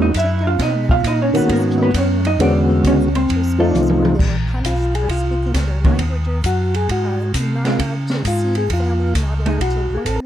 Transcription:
0.00 0.12 E2 medium
0.00 0.11 E3 medium
0.00 0.11 G#3 medium
0.00 0.11 A#3 medium
0.00 0.12 C#4 medium
0.00 0.15 D#4 medium
0.00 0.12 F#4 medium
0.00 0.14 D#5 medium
0.13 0.57 F#2 medium
0.13 0.45 E5 loud
0.13 kick soft
0.13 hi-hat pedal medium
0.13 ride medium
0.18 0.45 E4 medium
0.47 0.60 F4 medium
0.47 0.60 F5 medium
0.59 1.02 B2 medium
0.59 0.90 D#5 medium
0.59 kick soft
0.59 snare soft
0.59 ride medium
0.63 0.90 D#4 medium
0.89 1.04 F4 medium
0.89 1.04 F5 loud
0.89 kick medium
1.04 1.32 A#2 medium
1.04 1.20 D#4 medium
1.04 1.20 D#5 medium
1.04 kick soft
1.04 hi-hat pedal soft
1.04 ride medium
1.22 1.35 C#4 medium
1.22 1.35 C#5 medium
1.33 1.41 A#2 soft
1.33 1.90 D#3 medium
1.33 1.90 A#3 medium
1.33 1.91 B3 medium
1.33 1.91 C#4 medium
1.33 1.91 F#4 medium
1.33 1.50 B4 medium
1.33 ride soft
1.38 1.50 B3 medium
1.49 1.92 G#2 medium
1.49 1.80 A#4 medium
1.49 kick soft
1.49 ride medium
1.54 1.81 A#3 medium
1.83 1.95 B3 medium
1.83 1.95 B4 medium
1.94 2.37 F#2 loud
1.94 kick soft
1.94 hi-hat pedal medium
1.94 ride medium
1.98 2.25 C#4 medium
1.98 2.25 C#5 medium
2.25 2.39 D#4 medium
2.25 2.39 D#5 loud
2.25 ride soft
2.39 2.82 E2 medium
2.39 3.08 D3 medium
2.39 3.09 G#3 medium
2.39 3.09 B3 medium
2.39 3.09 C#4 medium
2.39 2.59 D4 medium
2.39 3.09 F#4 medium
2.39 2.59 D5 medium
2.39 kick soft
2.39 ride medium
2.83 3.27 C#2 medium
2.83 3.15 C#4 medium
2.83 3.15 C#5 medium
2.83 kick soft
2.83 hi-hat pedal medium
2.83 ride medium
3.15 3.57 C4 medium
3.15 3.57 C5 medium
3.15 ride soft
3.29 3.72 F2 medium
3.29 kick soft
3.29 ride medium
3.59 4.15 F3 medium
3.59 4.16 A3 medium
3.59 4.08 A3 medium
3.59 4.16 C4 medium
3.59 4.16 D#4 medium
3.59 4.16 F4 medium
3.59 4.08 A4 medium
3.74 4.17 C2 medium
3.74 hi-hat pedal medium
3.74 mid tom medium
3.90 mid tom medium
4.05 mid tom medium
4.19 4.63 A#1 medium
4.19 kick medium
4.19 crash medium
4.64 5.07 B1 medium
4.64 4.94 F4 medium
4.64 kick soft
4.64 hi-hat pedal medium
4.64 ride medium
4.95 5.09 G#4 loud
4.95 ride soft
5.09 5.52 C2 medium
5.09 5.52 F4 medium
5.09 kick soft
5.09 ride medium
5.54 5.98 C#2 medium
5.54 kick soft
5.54 snare soft
5.54 hi-hat pedal medium
5.54 ride medium
5.84 5.98 D#3 medium
5.84 5.98 A#3 medium
5.84 5.98 C#4 medium
5.84 5.98 F#4 medium
5.84 kick medium
5.84 ride soft
5.98 6.42 D#2 medium
5.98 kick soft
5.98 ride medium
6.44 6.88 F#2 medium
6.44 6.75 F#4 medium
6.44 kick soft
6.44 hi-hat pedal medium
6.44 ride medium
6.74 6.89 G#4 loud
6.74 ride soft
6.89 7.33 G#2 medium
6.89 7.32 F#4 medium
6.89 kick soft
6.89 ride medium
7.34 7.78 C3 medium
7.34 kick soft
7.34 hi-hat pedal medium
7.34 ride medium
7.65 7.79 G#3 medium
7.65 7.79 C4 medium
7.65 7.79 F4 medium
7.65 snare soft
7.65 ride soft
7.79 8.23 C#3 medium
7.79 kick soft
7.79 ride medium
8.10 snare soft
8.25 8.68 G#2 medium
8.25 8.56 F4 medium
8.25 kick soft
8.25 hi-hat pedal medium
8.25 ride medium
8.55 8.71 G#4 loud
8.55 ride soft
8.70 9.14 F2 medium
8.70 9.14 F4 medium
8.70 kick soft
8.70 ride medium
9.15 9.59 C#2 medium
9.15 kick soft
9.15 hi-hat pedal medium
9.15 ride medium
9.46 9.59 A3 medium
9.46 9.59 D#4 medium
9.46 9.59 G#4 medium
9.46 ride soft
9.60 9.89 B1 medium
9.60 9.96 F#4 medium
9.60 kick soft
9.60 ride medium
9.90 9.98 B1 soft
9.94 10.03 G#4 medium
10.05 10.20 A1 medium
10.05 10.20 A4 medium
10.05 kick soft
10.05 hi-hat pedal soft
10.05 ride medium
10.16 10.20 A#4 medium

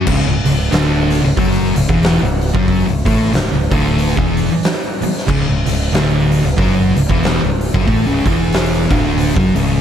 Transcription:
0.07 0.25 C#1 loud
0.07 0.25 C#2 loud
0.07 0.26 C#3 loud
0.07 kick medium
0.07 crash loud
0.26 0.44 C#1 medium
0.26 0.45 C#2 medium
0.45 0.70 C#1 medium
0.45 0.68 C#2 medium
0.45 open hi-hat medium
0.72 1.21 D1 medium
0.72 1.23 D2 medium
0.72 1.24 D3 loud
0.72 snare loud
0.72 open hi-hat medium
1.11 open hi-hat medium
1.24 1.37 C#1 medium
1.24 1.37 C#2 medium
1.37 1.73 F#1 medium
1.37 1.75 F#2 loud
1.37 1.75 F#3 loud
1.37 kick loud
1.37 open hi-hat medium
1.76 1.88 C#1 medium
1.76 1.89 C#2 medium
1.76 open hi-hat medium
1.89 2.19 E1 loud
1.89 2.21 E2 loud
1.89 2.21 E3 loud
1.89 kick loud
2.03 snare loud
2.03 open hi-hat medium
2.22 2.52 C#1 medium
2.22 2.50 C#2 medium
2.41 open hi-hat medium
2.55 2.85 F#1 loud
2.55 2.86 F#2 medium
2.55 2.86 F#3 medium
2.55 kick loud
2.68 kick loud
2.68 open hi-hat medium
2.87 3.05 C#1 medium
2.87 3.05 C#2 medium
3.06 3.31 A1 medium
3.06 3.32 A2 medium
3.06 3.32 A3 medium
3.06 kick loud
3.06 open hi-hat medium
3.33 3.51 C#1 medium
3.33 3.52 C#2 medium
3.33 snare loud
3.33 open hi-hat medium
3.53 3.70 C#1 medium
3.53 3.71 C#2 medium
3.71 4.14 D1 loud
3.71 4.16 D2 loud
3.71 4.16 D3 loud
3.71 kick loud
3.71 open hi-hat medium
3.99 open hi-hat medium
4.17 4.47 E1 medium
4.17 4.49 E2 medium
4.17 4.49 E3 loud
4.17 kick loud
4.37 open hi-hat medium
4.63 snare loud
4.63 open hi-hat medium
5.02 muted distorted electric guitar stroke medium
5.02 muted fingered electric bass stroke soft
5.02 open hi-hat medium
5.17 snare soft
5.28 5.46 C#1 loud
5.28 5.46 C#2 loud
5.28 5.47 C#3 loud
5.28 kick medium
5.28 crash medium
5.48 5.65 C#1 medium
5.48 5.67 C#2 medium
5.66 5.92 C#1 medium
5.66 5.89 C#2 medium
5.66 open hi-hat medium
5.93 6.41 D1 loud
5.93 6.44 D2 medium
5.93 6.44 D3 loud
5.93 snare loud
5.93 open hi-hat medium
6.32 open hi-hat medium
6.45 6.57 C#1 medium
6.45 6.58 C#2 medium
6.58 6.94 F#1 loud
6.58 6.95 F#2 loud
6.58 6.95 F#3 loud
6.58 kick loud
6.58 open hi-hat medium
6.96 7.09 C#1 medium
6.96 7.08 C#2 medium
6.96 open hi-hat medium
7.09 7.40 E1 loud
7.09 7.40 E2 medium
7.09 7.41 E3 loud
7.09 kick loud
7.23 snare loud
7.23 open hi-hat medium
7.42 7.73 C#1 medium
7.42 7.69 C#2 medium
7.61 open hi-hat medium
7.74 7.87 F#1 loud
7.74 7.86 F#2 medium
7.74 7.87 F#3 loud
7.74 kick loud
7.87 8.05 A1 loud
7.87 8.05 A2 loud
7.87 8.05 A3 loud
7.87 kick loud
7.87 open hi-hat medium
8.05 8.24 C#1 medium
8.05 8.24 C#2 medium
8.05 8.25 C#3 loud
8.26 8.87 E1 medium
8.26 8.90 E2 medium
8.26 8.90 E3 loud
8.26 kick loud
8.26 open hi-hat medium
8.53 snare loud
8.53 open hi-hat medium
8.90 9.33 D1 loud
8.90 9.34 D2 medium
8.90 9.35 D3 loud
8.90 kick loud
8.90 open hi-hat medium
9.18 open hi-hat medium
9.35 9.54 F#1 loud
9.35 9.54 F#2 medium
9.35 9.54 F#3 loud
9.35 kick loud
9.55 9.80 C#1 loud
9.55 9.80 C#2 medium
9.55 9.81 C#3 loud
9.55 open hi-hat medium

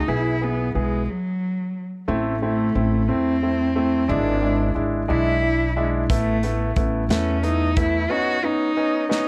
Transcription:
0.00 0.10 D#4 medium
0.08 0.71 B1 medium
0.08 0.34 B3 medium
0.08 0.34 E4 medium
0.08 0.45 E4 medium
0.08 0.34 G#4 medium
0.41 0.67 B3 medium
0.41 0.76 B3 medium
0.41 0.68 E4 medium
0.41 0.68 G#4 medium
0.75 1.06 B1 medium
0.75 1.12 G#3 medium
0.75 1.01 B3 medium
0.75 1.01 E4 soft
0.75 1.01 G#4 medium
1.11 1.85 F#3 medium
2.08 2.71 A1 medium
2.08 2.34 A3 medium
2.08 3.09 A3 medium
2.08 2.34 C4 medium
2.08 2.35 E4 medium
2.42 2.68 A3 medium
2.42 2.68 C4 medium
2.42 2.68 E4 medium
2.75 3.07 A1 medium
2.75 3.01 A3 medium
2.75 3.01 C4 medium
2.75 3.02 E4 medium
3.08 4.11 E2 medium
3.08 3.35 A3 medium
3.08 4.09 C4 medium
3.08 3.35 C4 medium
3.08 3.35 E4 medium
3.43 3.69 A3 medium
3.43 3.69 C4 soft
3.43 3.69 E4 medium
3.75 4.02 A3 medium
3.75 4.02 C4 medium
3.75 4.02 E4 medium
4.08 4.72 G#1 loud
4.08 4.35 G#3 medium
4.08 4.75 D4 medium
4.08 4.35 D4 medium
4.08 4.35 E4 medium
4.42 4.68 G#3 medium
4.42 4.68 D4 medium
4.42 4.68 E4 medium
4.75 5.07 G#1 medium
4.75 5.01 G#3 medium
4.75 5.02 D4 medium
4.75 5.02 E4 medium
5.08 6.10 B1 medium
5.08 5.35 G#3 medium
5.08 5.35 D4 medium
5.08 5.35 E4 medium
5.08 5.81 E4 loud
5.42 5.69 D4 soft
5.42 5.69 E4 medium
5.76 6.02 G#3 medium
5.76 6.03 D4 medium
5.76 6.03 E4 medium
6.10 6.72 A1 loud
6.10 6.36 A3 medium
6.10 6.73 A3 medium
6.10 6.36 B3 medium
6.10 6.36 E4 medium
6.10 kick loud
6.10 closed hi-hat medium
6.43 6.69 A3 medium
6.43 6.69 B3 medium
6.43 6.70 E4 medium
6.43 closed hi-hat soft
6.76 7.08 A1 medium
6.76 7.02 A3 medium
6.76 7.03 B3 medium
6.76 7.03 E4 medium
6.76 kick medium
6.76 closed hi-hat soft
7.09 8.06 E2 medium
7.09 7.36 A3 medium
7.09 7.36 B3 medium
7.09 7.45 C#4 medium
7.09 7.36 E4 medium
7.09 snare medium
7.09 closed hi-hat medium
7.43 7.69 A3 medium
7.43 7.69 B3 medium
7.43 7.79 D#4 medium
7.43 7.69 E4 medium
7.43 closed hi-hat soft
7.77 8.03 A3 medium
7.77 8.03 B3 medium
7.77 8.13 E4 medium
7.77 8.03 E4 medium
7.77 kick medium
7.77 closed hi-hat medium
8.10 8.36 B3 medium
8.10 8.36 C#4 medium
8.10 8.36 D#4 medium
8.10 8.46 F#4 medium
8.44 8.70 B3 medium
8.44 8.70 C#4 medium
8.44 8.70 D#4 medium
8.44 9.11 D#4 medium
8.77 9.03 B3 medium
8.77 9.03 C#4 medium
8.77 9.03 D#4 medium
9.09 9.28 B3 medium
9.09 9.28 C#4 medium
9.09 9.28 D#4 medium
9.09 snare soft

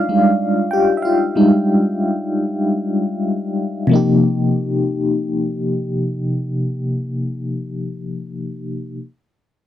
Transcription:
0.00 0.09 G3 soft
0.00 0.09 G#3 soft
0.00 3.91 D4 medium
0.00 0.09 D#4 medium
0.00 0.68 F4 medium
0.00 3.92 D5 medium
0.00 3.91 D#5 medium
0.00 0.74 F5 medium
0.09 0.37 G3 soft
0.09 0.37 G#3 soft
0.09 0.37 D#4 soft
0.71 0.97 G4 medium
0.71 0.95 G5 medium
0.97 1.03 E5 medium
1.02 3.23 F4 medium
1.02 3.22 F5 medium
1.36 2.27 G3 soft
1.36 2.27 G#3 soft
1.36 2.27 D#4 medium
3.87 7.90 C3 medium
3.87 7.91 F3 medium
3.91 7.92 A#3 medium
3.91 7.93 D#4 medium
3.95 7.94 G4 medium

